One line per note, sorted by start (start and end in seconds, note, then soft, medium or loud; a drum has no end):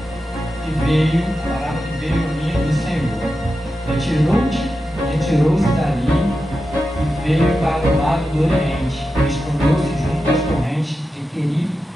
0.00 2.52 A#1 medium
0.00 0.30 A#2 medium
0.00 2.50 A#4 soft
0.00 2.50 C5 soft
0.00 2.50 F5 soft
0.00 2.51 F5 medium
0.00 5.61 F6 soft
0.00 5.60 A#6 soft
0.00 impact medium
0.11 0.19 A#2 soft
0.11 0.19 C#4 soft
0.11 0.19 C5 soft
0.33 0.43 A#1 medium
0.33 0.42 A#2 medium
0.33 0.55 C#4 medium
0.33 2.95 A#4 soft
0.33 0.54 C#5 medium
0.56 0.64 A#2 soft
0.56 0.64 C#4 soft
0.56 0.65 C#5 soft
0.78 0.86 A#1 medium
0.78 0.86 A#2 medium
0.78 1.11 C#3 medium
0.78 1.11 C4 medium
0.78 0.99 C#4 medium
0.78 0.98 C#5 medium
0.78 taiko medium
0.99 1.09 A#2 soft
0.99 1.08 C#4 medium
0.99 1.07 C#5 soft
1.43 1.52 A#2 medium
1.43 1.65 C#4 medium
1.43 1.64 C#5 medium
1.43 taiko medium
1.65 1.75 A#1 soft
1.65 1.73 A#2 soft
1.65 1.76 C#4 soft
1.65 4.28 C5 medium
1.65 1.73 C#5 soft
1.69 4.29 C4 soft
2.09 2.18 A#1 medium
2.09 2.17 A#2 medium
2.09 2.32 C#4 medium
2.09 2.31 C#5 medium
2.09 taiko medium
2.54 2.62 A#1 medium
2.54 6.03 A#1 medium
2.54 2.62 A#2 medium
2.54 2.87 C3 medium
2.54 2.87 C#3 medium
2.54 2.75 C#4 medium
2.54 6.04 A#4 soft
2.54 6.04 C5 soft
2.54 2.74 C#5 medium
2.54 6.03 F5 medium
2.54 6.04 F5 soft
2.54 taiko medium
2.75 2.84 A#2 medium
2.75 2.85 C#4 soft
2.75 2.83 C#5 soft
2.97 3.07 A#1 soft
2.97 3.06 A#2 medium
2.97 3.07 C#4 soft
2.97 3.05 C5 soft
2.97 taiko low medium
3.20 3.28 A#2 medium
3.20 3.42 C#4 medium
3.20 3.41 C#5 medium
3.42 3.51 A#1 medium
3.42 3.50 A#2 medium
3.42 3.52 C#4 soft
3.42 3.50 C#5 soft
3.42 taiko low medium
3.64 3.72 A#2 medium
3.64 3.74 C#4 soft
3.64 3.72 C5 soft
3.85 3.95 A#1 medium
3.85 3.93 A#2 medium
3.85 4.08 C#4 medium
3.85 4.08 C#5 medium
4.08 4.16 A#2 medium
4.08 4.18 C#4 soft
4.08 4.18 C#5 soft
4.29 4.39 A#1 medium
4.29 4.37 A#2 medium
4.29 4.65 C#3 medium
4.29 4.65 C4 medium
4.29 4.52 C#4 medium
4.29 4.51 C#5 medium
4.29 taiko medium
4.52 4.60 A#2 soft
4.52 4.63 C#4 medium
4.52 4.62 C#5 medium
4.96 5.04 A#2 medium
4.96 5.18 C#4 medium
4.96 5.18 C#5 medium
4.96 taiko medium
5.18 5.28 A#1 medium
5.18 5.26 A#2 soft
5.18 7.81 C4 soft
5.18 5.28 C#4 medium
5.18 7.81 C5 medium
5.18 5.28 C#5 medium
5.61 5.71 A#1 medium
5.61 5.69 A#2 medium
5.61 5.84 C#4 medium
5.61 taiko medium
5.65 5.85 C#5 medium
6.06 9.57 A#1 medium
6.06 6.15 C#2 medium
6.06 6.15 C#3 medium
6.06 6.41 F3 medium
6.06 6.40 D#4 medium
6.06 6.28 D#4 medium
6.06 9.60 G#4 medium
6.06 6.28 C#5 medium
6.06 9.60 D#5 medium
6.06 9.56 F5 medium
6.06 9.56 F5 soft
6.06 taiko medium
6.28 6.36 C#3 medium
6.28 6.39 D#4 soft
6.28 6.39 C#5 medium
6.51 6.59 C#2 medium
6.51 6.59 C#3 medium
6.51 6.60 D#4 medium
6.51 6.60 G#4 medium
6.51 taiko low medium
6.73 6.81 C#3 medium
6.73 6.94 D#4 medium
6.73 6.94 C#5 medium
6.95 7.04 C#2 medium
6.95 7.04 C#3 medium
6.95 7.04 D#4 medium
6.95 7.04 C#5 medium
6.95 taiko low medium
7.17 7.26 C#3 medium
7.17 7.26 D#4 medium
7.17 7.25 G#4 medium
7.38 7.47 C#2 medium
7.38 7.48 C#3 medium
7.38 7.60 D#4 medium
7.38 10.01 A#4 medium
7.38 7.60 C#5 medium
7.61 7.69 C#3 medium
7.61 7.69 D#4 medium
7.61 7.69 C#5 medium
7.83 7.92 C#2 medium
7.83 7.92 C#3 medium
7.83 8.18 F3 medium
7.83 8.03 D#4 medium
7.83 8.18 D#4 medium
7.83 8.04 C#5 medium
7.83 taiko medium
8.05 8.14 C#3 medium
8.05 8.13 D#4 medium
8.05 8.15 C#5 medium
8.49 8.58 C#3 loud
8.49 8.70 D#4 medium
8.49 8.70 C#5 medium
8.49 taiko medium
8.71 8.80 C#2 medium
8.71 8.80 C#3 medium
8.71 8.79 D#4 medium
8.71 8.79 C#5 medium
9.15 9.23 C#2 loud
9.15 9.24 C#3 loud
9.15 9.36 D#4 medium
9.15 9.37 C#5 medium
9.15 taiko medium
9.59 10.65 A#1 medium
9.59 9.67 C#2 medium
9.59 9.69 C#3 loud
9.59 9.95 F3 medium
9.59 9.80 D#4 medium
9.59 9.94 D#4 medium
9.59 10.65 G#4 medium
9.59 9.81 C#5 loud
9.59 10.65 D#5 medium
9.59 10.65 F5 medium
9.59 taiko medium
9.81 9.90 C#3 medium
9.81 9.89 D#4 medium
9.81 9.90 C#5 medium
10.03 10.11 C#2 medium
10.03 10.12 C#3 medium
10.03 10.12 D#4 medium
10.03 10.12 G#4 medium
10.03 taiko low medium
10.25 10.35 C#3 medium
10.25 10.47 D#4 loud
10.25 10.47 C#5 loud
10.48 10.56 C#2 medium
10.48 10.57 C#3 medium
10.48 10.56 D#4 medium
10.48 10.56 C#5 medium
10.48 taiko low medium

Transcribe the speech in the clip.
que veio, a palavra que veio a mim do Senhor. Retirou-se retirou dali e veio para o lado do Oriente, escondeu-se junto às torrentes de Querib,